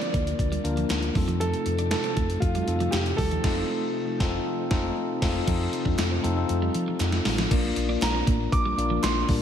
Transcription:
Already playing: D3 F3 A#3 D4 F4 A#4 D5
0.01 C4, closed hi-hat
0.14 D2 A#3, kick, closed hi-hat
0.27 closed hi-hat
0.39 D2, kick, closed hi-hat
0.52 G3, closed hi-hat
0.64 D2 A#3 D4 F4 A#4, muted clean electric guitar stroke, closed hi-hat
0.77 F3, closed hi-hat
0.90 D2, muted clean electric guitar stroke, snare, clap, closed hi-hat
1.03 closed hi-hat
1.15 F2 C3 F3 G3 A3 C4 D#4 F4 A4, kick, open hi-hat
1.28 F3, closed hi-hat
1.40 F3 A4, closed hi-hat
1.53 closed hi-hat
1.66 F2, muted clean electric guitar stroke, closed hi-hat
1.78 D4, closed hi-hat
1.91 A4, muted clean electric guitar stroke, snare, clap, closed hi-hat
2.04 C4, closed hi-hat
2.17 F2 A3, kick, closed hi-hat
2.30 closed hi-hat
2.40 F2 F4, kick, closed hi-hat
2.55 G3, closed hi-hat
2.67 F2 C4 D#4 F4 A4, muted clean electric guitar stroke, closed hi-hat
2.80 F3, closed hi-hat
2.91 F2 G4, muted clean electric guitar stroke, snare, clap, closed hi-hat
3.06 closed hi-hat
3.17 D#2 G3 A4, kick, open hi-hat
3.31 F3, closed hi-hat
3.44 F1 C4 D#4 F4 A4, kick, snare, crash
4.20 F1 C4 D#4 F4 A4, kick, snare
4.71 F1 C4 D#4 F4 A4, kick, snare
5.22 F1 C4 D#4 F4 A4, kick, snare, crash
5.47 F2 C3 F3 A3 C4 D#4 F4 A4, kick, closed hi-hat, crash
5.73 muted clean electric guitar stroke, closed hi-hat
5.85 F2 D4, kick
5.98 F2, muted clean electric guitar stroke, snare, clap, closed hi-hat, tambourine
6.11 C4
6.23 F2 A3 C4 D#4 F4 A4, closed hi-hat
6.36 C4 D#4 F4 A4
6.49 F2, closed hi-hat
6.62 G3
6.74 F3, muted clean electric guitar stroke, closed hi-hat
6.88 F3
7.00 F2, muted clean electric guitar stroke, snare, clap, closed hi-hat
7.12 snare
7.25 A1 G3, snare, open hi-hat
7.38 F3, snare
7.50 A#1 A#3 D4 F4 A#4 D5, kick, closed hi-hat, crash
7.76 A#1, muted clean electric guitar stroke, closed hi-hat
7.89 D4
8.02 A#1 A#5, muted clean electric guitar stroke, snare, clap, closed hi-hat, tambourine
8.15 C4
8.27 A1 A#3, kick, closed hi-hat
8.52 A#1 D6, kick, closed hi-hat
8.65 G3
8.77 A#1 A#3 D4 F4 A#4 D5, muted clean electric guitar stroke, closed hi-hat
8.90 F3
9.03 A#1 C6, snare, clap, closed hi-hat, tambourine
9.29 A1 G3 A#3 D4 F4 A#4 D5, kick, open hi-hat

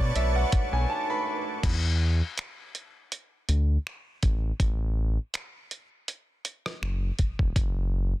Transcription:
Already playing: A3 C#4 D4 F#4 B4 C#5 A5 C#6 D6
0.00 B2 D5
0.15 B1 E5, closed hi-hat
0.36 F#5
0.52 B1, kick, closed hi-hat
0.72 B1 G#5
0.90 A5
1.10 B5
1.63 E2, kick, closed hi-hat, crash
2.38 finger snap, closed hi-hat
2.75 closed hi-hat
3.12 closed hi-hat
3.49 D2, closed hi-hat
3.87 finger snap
4.23 A1, kick, closed hi-hat
4.60 A1, kick, closed hi-hat
5.34 finger snap, closed hi-hat
5.71 closed hi-hat
6.08 closed hi-hat
6.45 closed hi-hat
6.66 cross-stick
6.82 F#1, finger snap
7.19 kick, closed hi-hat
7.39 E1, kick
7.56 F#1, kick, closed hi-hat

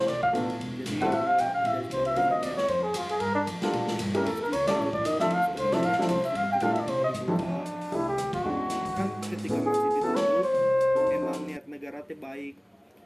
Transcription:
0.07 B1 D5, kick, snare, ride
0.23 F5, kick
0.33 A1 A3 B3 D4 F4 A4, kick, hi-hat pedal, ride
0.50 ride
0.60 E1, kick, ride
0.85 G#1, kick, snare, hi-hat pedal, ride
1.01 G3 A3 C4 E4 A4 F#5, kick, ride
1.12 A1 E5, kick, ride
1.26 F5, muted upright bass stroke
1.38 A#1 G5, kick, hi-hat pedal, ride
1.54 F5
1.64 A1 E5, kick, ride
1.82 G4
1.90 C2 C5, kick, hi-hat pedal, ride
2.05 E5, ride
2.16 D2 F#3 C4 D4 F4 A#4 F5, kick, ride
2.31 D#5
2.42 D#2 D5, kick, hi-hat pedal, ride
2.57 C#5, snare
2.68 F2 C5, kick, ride
2.83 G#4
2.94 F#2 F4, kick, hi-hat pedal, ride
3.09 G#4, ride
3.20 G2 A#4, kick, ride
3.35 D4
3.47 F2, kick, hi-hat pedal, ride
3.62 G3 A#3 D4 F4 A4, muted upright bass stroke, snare, ride
3.73 A#2, kick, ride
3.88 snare
3.99 G2, kick, hi-hat pedal, ride
4.14 G3 A3 C#4 E4 G4 A#4, ride
4.25 E2 A4, kick, ride
4.42 A#4
4.52 C#2 C#5, kick, hi-hat pedal, ride
4.67 G3 A3 C#4 E4 A4 D5, snare, ride
4.78 A1 C#5, kick
4.93 D5, kick
5.04 E2 D#5, kick, hi-hat pedal, ride
5.20 F3 C4 D4 E4 A4 E5, snare
5.30 D2 F5, kick, ride
5.48 A4
5.56 C2 C5, kick, hi-hat pedal, ride
5.72 F3 C4 D4 E4 A4 E5, snare, ride
5.82 A1 F5, kick, ride
5.92 snare
5.98 F3 C4 D4 E4 A4, muted upright bass stroke, snare
6.09 C2 C5, kick, hi-hat pedal, ride
6.24 E5, muted upright bass stroke, ride
6.35 G2 F5, kick, ride
6.52 G5
6.60 A2 G3 A#3 D4 F4 A4 F5, kick, hi-hat pedal, ride
6.72 E5, ride
6.80 D5
6.87 C3 C5, kick, ride
7.04 D#5
7.14 G#2, hi-hat pedal
7.28 F2 G3 C4 D4 E4 A4, high tom
7.39 kick, crash
7.49 C#4
7.59 D4
7.66 closed hi-hat
7.81 open hi-hat
7.92 C2 A3 D4 E4 G4, kick, open hi-hat
8.09 G4
8.18 D2, cross-stick, closed hi-hat
8.33 F#4, kick, ride
8.44 E2 G#3 C#4 D4 F#4
8.70 snare, closed hi-hat
8.85 muted upright bass stroke, kick, open hi-hat
8.96 G#2, kick, open hi-hat
9.22 cross-stick, closed hi-hat
9.38 open hi-hat
9.48 A2 B3 C#4 E4 G#4, kick, open hi-hat
9.66 G#4
9.74 closed hi-hat
9.90 muted upright bass stroke, open hi-hat
10.01 E2 B3 C#4 E4 F#4 A4, kick, open hi-hat
10.16 C#5, snare, ride
10.43 C5, open hi-hat
10.54 C2, kick, open hi-hat
10.81 closed hi-hat
10.95 C4 D#4 F#4 A4, open hi-hat
11.07 F2, kick, open hi-hat
11.22 C4 D#4 F#4 A4
11.33 cross-stick, closed hi-hat
11.48 open hi-hat

